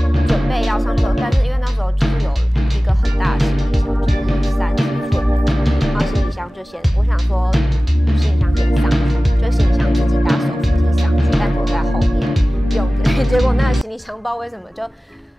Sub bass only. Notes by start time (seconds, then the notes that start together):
Already playing: D2
0.29 F1
1.32 G1
2.36 A#1
3.05 G1
5.12 A#1
5.65 C#2
5.81 D1
6.84 A#1
7.87 D2
8.56 A#1
10.63 D2
11.32 F1
12.36 G1
13.40 A#1